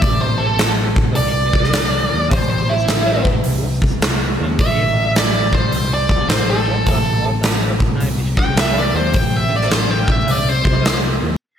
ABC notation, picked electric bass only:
X:1
M:4/4
L:1/8
Q:"Swing" 1/4=105
K:Am
V:1 name="Picked electric bass" clef=bass
A,,,4 C,,3 ^D,, | A,,,4 C,,3 ^D,, | A,,,4 C,,2 A,,,2 | A,,,4 C,,3 ^D,, |
A,,,4 C,,3 ^D,, |]